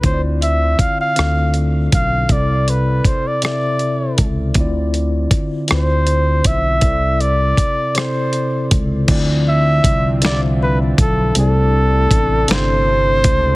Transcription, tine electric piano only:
X:1
M:6/8
L:1/8
Q:3/8=53
K:Ddor
V:1 name="Tine electric piano"
[D,CEF^cd]3 [D,=CDFA]3 | [C,CEAd]3 [C,CEAe]3 | [D,CEFd]3 [D,CEFc]3 | [C,CEAd]3 [C,CEAd]3 |
[D,CEFd]3 [D,CFef]3 | [C,CEAd]3 [C,CDEAc]3 |]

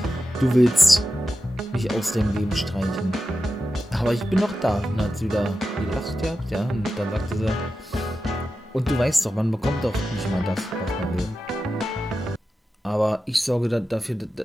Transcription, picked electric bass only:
X:1
M:4/4
L:1/16
Q:1/4=97
K:Emix
V:1 name="Picked electric bass" clef=bass
E,,,3 z2 E,, z D,, z B,,, z G,,, z2 E,,, F,,, | E,,,3 z2 E,, z D,, z B,,, z G,,, z2 E,,, F,,, | E,,,3 z2 E,, z D,, z B,,, z G,,, z2 E,,, F,,, | E,,,2 z E,,,2 E,,,2 z2 E,,,2 z3 E,,,2 |
A,,,3 =G,, z3 E,, A,, z2 A,, z A,,, F,,, =G,,, |]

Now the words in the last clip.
du willst mich aus dem Leben streichen. Aber ich bin doch da. Und dann hat sie wieder gelacht gehabt, ja. Und dann sagte sie, und du weißt doch, man bekommt doch nicht immer das, was man will. Aber ich sorge da, dafür,